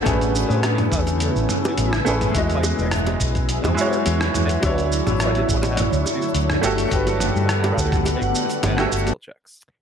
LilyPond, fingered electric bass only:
\new Staff \with { instrumentName = "Fingered electric bass" } { \clef bass \time 4/4 \key a \major \tempo 4 = 105 a,,8. a,8. e,8. a,,16 r8 a,,16 r16 a,,16 r16 | e,8. e,,8. b,,8. e,16 r8 e,16 r16 e,16 r16 | d,8. a,,8. a,,8. d,16 r8 d,16 r16 g,,16 r16 | g,,8. g,8. d,8. g,,16 r8 g,,16 r16 g,,16 r16 | }